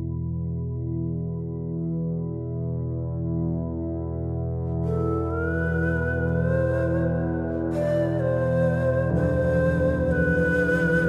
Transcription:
Already playing: E2 B2 E3 E4 B5
4.84 A4
5.31 A#4
5.48 B4
6.29 B4
6.42 C5
7.73 D5
8.20 C5
9.10 D3
9.15 C5
10.11 B4

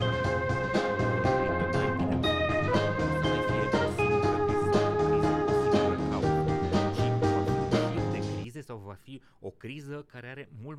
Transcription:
Already playing: F4
0.00 C#4 F4 G#4 C5, closed hi-hat
0.12 E1, snare, closed hi-hat
0.24 F1 C4 F4 G#4, kick, closed hi-hat, tambourine, muted conga, low conga
0.49 C2 C4 F4 G#4, kick, closed hi-hat
0.61 snare, high conga
0.74 C4 F4 G#4 C5 F5, snare, closed hi-hat, tambourine, muted conga
0.85 muted fingered electric bass stroke, high conga
0.99 A#1 C4 D#4 F4 G#4, kick, snare, closed hi-hat, muted conga, low conga
1.23 C2 C4 D#4 F4 G4, kick, snare, tambourine, muted conga
1.48 F2 C4 F4 G#4, muted conga, high conga
1.61 high tom
1.73 C4 F4 G#4 C5 F5, mid tom, tambourine
1.87 mid tom, high conga
1.98 F2 C4 F4 G#4, floor tom, high conga, low conga
2.11 E1, floor tom
2.23 F1 D#4 F4 G#4 D#5, kick, closed hi-hat, tambourine, low conga
2.48 D#4 F4 G#4, kick, closed hi-hat, muted conga
2.61 G1, snare, high conga
2.68 B4
2.73 G#1 D#4 F4 G#4 C5 D#5, snare, closed hi-hat, tambourine, muted conga
2.86 high conga
2.98 D#2 D#4 F4 A#4, kick, closed hi-hat, low conga
3.22 D#4 F4 G#4 C5, kick, closed hi-hat, tambourine, muted conga
3.47 C2 D#4 F4 G#4, kick, closed hi-hat, muted conga, high conga
3.61 closed hi-hat
3.72 F1 D#4 F4 G#4 A#4 C5 D#5, snare, closed hi-hat, tambourine
3.86 high conga
3.98 E1 D#4 F4 G#4, kick, closed hi-hat, muted conga, high conga, low conga
4.11 snare, closed hi-hat
4.22 F1 D#4 F4 G#4, kick, closed hi-hat, tambourine, low conga
4.49 D#4 F4 G#4, kick, closed hi-hat, muted conga
4.61 G1, high conga
4.72 G#1 D#4 F4 G#4 C5 D#5, snare, closed hi-hat, tambourine
4.85 high conga
4.98 D#2 D#4 F4 G#4, closed hi-hat, low conga
5.22 D#4 F4 G#4, kick, closed hi-hat, tambourine, muted conga
5.47 C2 D#4 F4 G#4 D#5, kick, closed hi-hat, high conga
5.61 closed hi-hat
5.72 F1 C4 D#4 F4 G#4 C5 D#5 F5, snare, closed hi-hat, tambourine
5.86 G#5, high conga
5.97 D2 D#4 F4 G#4, closed hi-hat, muted conga, high conga, low conga
6.12 snare, closed hi-hat
6.22 D#2 A#3 D#4 G4, kick, closed hi-hat, tambourine, low conga
6.46 A#3 D#4 F4 G4, kick, closed hi-hat, muted conga
6.60 F2, snare, high conga
6.72 G2 A#3 D#4 G4 A#4 D#5, snare, closed hi-hat, tambourine, muted conga
6.84 high conga
6.97 A#2 A#3 D#4 G4, kick, snare, closed hi-hat, low conga
7.22 G2 A#3 D#4 G4, kick, closed hi-hat, tambourine, muted conga
7.46 C2 A#3 D#4 G4, kick, closed hi-hat, muted conga, high conga
7.61 closed hi-hat
7.71 A#1 A#3 D#4 F4 G4 A#4 D#5, snare, closed hi-hat, tambourine
7.85 high conga
7.96 G#1 C4 D#4 G#4, kick, closed hi-hat, high conga, low conga
8.11 closed hi-hat
8.22 closed hi-hat, tambourine, low conga

